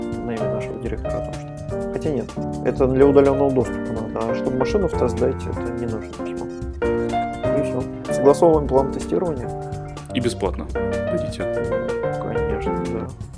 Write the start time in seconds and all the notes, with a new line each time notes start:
Already playing: A#3 D4 F4 F5
0.40 C3 G3 C4 G4 D#5
1.05 D3 D#5
1.71 G3 A#3 G4 D5
2.36 D3 F#3 A3 D4
3.01 G2 A#4
3.33 D#5
3.65 G3 A#3 D4 D5
4.29 G3 A#3 D4 C5
4.60 A#4
4.92 F2 A4
5.56 C4 F4
6.19 C4 F4
6.82 A#2 A#3 D4 F4 A#4
7.13 F5
7.43 C3 G3 C4 D#4 D#5
8.08 D3 F#3 A3 D4 D5
8.25 C5
8.42 A4
8.75 G3 A#3 D4 A4
9.43 D3 G4
10.09 G2
10.75 G2 A#3 A#4
10.92 D5
11.07 D#5
11.40 A#2 D5
11.57 A#4
11.72 C5
11.88 A#4
12.03 D3 C5
12.35 A#4
12.51 G4
12.66 F3 C4 A4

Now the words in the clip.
на имя нашего директора о том, что... Хотя нет, это для удаленного доступа надо, а чтобы машину в тест дать, это не нужно письмо. И все. Согласовываем план тестирования. И бесплатно дадите. Ну, Конечно, да.